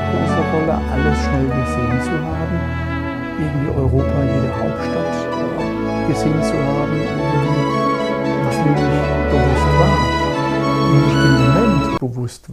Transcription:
Already playing: F#1 F#2 A3 C#4 E5 F#5 A5
0.29 D5
0.41 C#5
0.68 D2 B3 F#5 A5
0.96 F#4
1.11 A4
1.23 C#5
1.48 D#2 B3 D#5 F#5 A5
1.91 B4
2.05 F#4
2.31 E1 E2 C#4 E4 E5 A5
3.14 E1 E2 B3 E5 G#5
3.23 E2
3.30 E2
3.39 E2
3.47 E2
3.55 E2
3.62 E2
3.69 E2
3.77 E2
3.85 E2
3.97 A1 A2 E3 A3 C#4 E4 C#5 E5
4.10 C#4 A4 E5
4.24 A3 E4 C#5 E5
4.38 C#4 A4 E5
4.52 A3 E4 C#5 A5
4.66 C#4 A4 E5
4.78 E1 E2 B3 D4 E4 G#4 B4 D5 E5 G#5
4.92 D4 G#4 B4 D5
5.04 B3 E4 G#4 E5 G#5
5.20 D4 G#4 B4 D5
5.32 B3 E4 G#4 E5 B5
5.45 D4 G#4 B4 D5
5.58 A1 A2 A3 C#4 E4 A4 C#5 E5 A5
5.74 C#4 A4 C#5
5.85 A3 E4 C#5 E5 G#5
6.00 C#4 A4 C#5
6.11 A3 E4 C#5 E5 F#5
6.25 C#4 A4 C#5
6.37 A3 E4 C#5 E5
6.52 C#4 A4 C#5
6.65 A3 E4 C#5 E5
6.79 C#4 A4 C#5
6.92 A3 E4 C#5 E5
7.05 C#4 A4 C#5 F#5
7.18 C#2 C#3 E3 A3 E4 C#5 E5 A5
7.32 C#4 A4 C#5
7.44 A3 E4 C#5 E5 B5
7.58 C#4 A4 C#5
7.69 A3 E4 C#5 E5 C#6
7.84 C#4 A4 C#5
7.95 E4 C#5 E5 B5
7.99 A3 B5
8.11 C#4 A4 C#5
8.21 A3 E4 C#5 E5 A5
8.35 C#4 A4 C#5
8.47 A3 E4 C#5 E5 G#5
8.60 A4 C#5
8.65 C#4
8.72 D2 D3 F#3 F#4 A4 B4 D5 F#5
8.77 A3 F#4 F#5
8.88 B3 D4 A4 B4
9.01 A3 F#4 B4 D5 E5
9.14 B3 D4 A4 B4
9.28 A3 F#4 B4 D5 F#5
9.42 B3 D4 A4 B4
9.55 E3 G#3 E4 G#4 B4 E5 B5
9.70 B3 D4 G#4 D5
9.82 G#3 E4 B4 E5
9.95 B3 D4 G#4 D5
10.09 G#3 E4 B4 E5
10.23 B3 D4 G#4 D5
10.33 C#2 C#3 A3 C#4 E4 A4 C#5 A5
10.47 A3 C#4 A4 E5
10.60 C#4 E4 C#5 C#6
10.72 A3 C#4 A4 E5
10.86 C#4 E4 C#5
10.99 A3 C#4 A4 E5
11.12 C#4 E4 C#5 F#6
11.25 A3 C#4 A4 E5
11.39 C#4 E4 C#5 E6
11.52 A3 C#4 A4 E5
11.65 C#4 E4 C#5
11.78 A3 C#4 A4 E5
11.90 F#1 F#2 F#3 A#3 E4 A#4 C#5 C#6

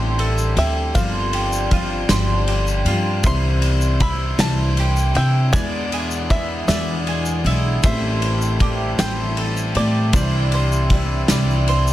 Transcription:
Already playing: A1 A2 E3 G3 A3 C4 E4 G4 A4 C5 E5 G5
0.19 A4, ride
0.38 shaker
0.57 D2 G3 C4 G4 E5, ride
0.95 G1 G2 D3 F3 G3 C4 D4 F4 G4 C5 D5 F5, kick, ride, shaker
1.33 G4, ride
1.52 shaker
1.71 F3 C4 D4 F4 G4, kick, ride, shaker
2.09 G1 G2 D3 F3 C4 D4 G4 C5, snare, ride, shaker
2.48 G4, ride
2.67 shaker
2.85 G2 D4 F4 G4, ride
2.89 F3 C4
3.23 C2 C3 E3 G3 C4 E4 C5 E5 C6, kick, ride, shaker
3.27 G3 C4 E4
3.62 ride, shaker
3.81 shaker
4.00 E4 B5, kick, ride
4.38 C2 C3 E3 G3 C4 E4 C5 A5, snare, ride, shaker
4.77 G4, ride
4.96 shaker
5.14 C3 G3 C4 E4 G5, ride
5.52 E2 B2 E3 G#3 B3 D4 E4 G#4 B4 D5 E5 G#5, kick, ride, shaker
5.92 G#4, ride, shaker
6.11 shaker
6.30 E3 G#3 D4 E4 E5, kick, ride
6.68 E2 B2 E3 G#3 D4 E4 D5 E5, snare, ride, shaker
7.07 G#4, ride
7.25 shaker
7.44 B1 E3 G#3 D4 E4, ride
7.83 A1 A2 E3 G3 A3 C4 E4 G4 A4 C5 E5, kick, ride, shaker
8.22 ride, shaker
8.42 shaker
8.59 E3 G3 C4 E4 G4, kick, ride
8.98 A1 A2 E3 G3 C4 E4 C5 G5, snare, ride, shaker
9.37 A4, ride
9.57 shaker
9.75 A2 G3 C4 E4 G4 D5, ride
10.13 C2 C3 E3 G3 C4 D4 E4 C5 D5 E5, kick, ride, shaker
10.52 C5, ride
10.72 shaker
10.90 E3 G3 D4 E4, kick, ride
10.94 E4
11.28 C2 C3 E3 G3 D4 E4 D5, snare, ride, shaker
11.50 shaker
11.68 C5, ride, shaker
11.87 shaker

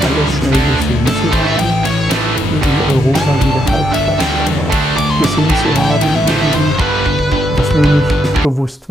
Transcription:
0.02 D2 G2 D3 G3, snare, ride
0.28 C#2 G2 D3, snare
0.42 snare
0.53 D2 D3 A3 D4 A4 E5, kick, ride
0.80 D2 D3 A3, ride
1.06 G1 D3 A3 A4, snare, ride
1.32 A1 A2 E3 A3 E4 B4 C5, kick, ride
1.47 E5
1.58 A1 A2 E3 G5, ride
1.84 A1 A2 E3 C#5, ride
2.10 A1 A2 E3 A3, snare, ride
2.37 F#1 A2 E3, ride
2.61 G1 G2 D3 G3 D4 A4, kick, ride
2.65 G3
2.89 G2 D3, ride
3.15 G1 G2 D3 A5, snare, ride
3.41 G1 G2 D3, kick, ride
3.67 G1 G2 D3 G5, kick, ride
3.93 G1 G2 D3 E5, ride
4.19 D2 G2 D3 G3 G5, snare, ride
4.34 snare
4.46 E2 G2 D3, ride
4.72 D2 D3 A3 D4 E5, kick, ride
4.96 D2 D3 A3 D6, ride
5.10 C6
5.24 G1 D3 A3 D6, snare, ride
5.38 A5
5.50 A1 A2 E3 A3 E4 B4 G5, kick, ride
5.65 A5
5.76 A1 A2 E3 G5, ride
5.90 E5
6.01 A1 A2 E3 G5, ride
6.15 E5
6.27 A1 A2 E3 A3 C5, snare, ride
6.41 E5, snare
6.53 F#1 A2 E3 C5, ride
6.79 G1 G2 D3 G3 D4 A4 B4, kick
7.06 G2 D3, kick
7.19 kick
7.32 G1 G2 D3, kick
7.58 G1 G2 D3, kick
7.71 kick
7.84 G1 G2 D3, kick
8.10 G1 G2 D3, kick
8.24 snare
8.36 D2 G2 D3 G3, kick

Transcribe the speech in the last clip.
alles schnell gesehen zu haben, irgendwie Europa, jede Hauptstadt äh, gesehen zu haben, irgendwie, was nehme ich bewusst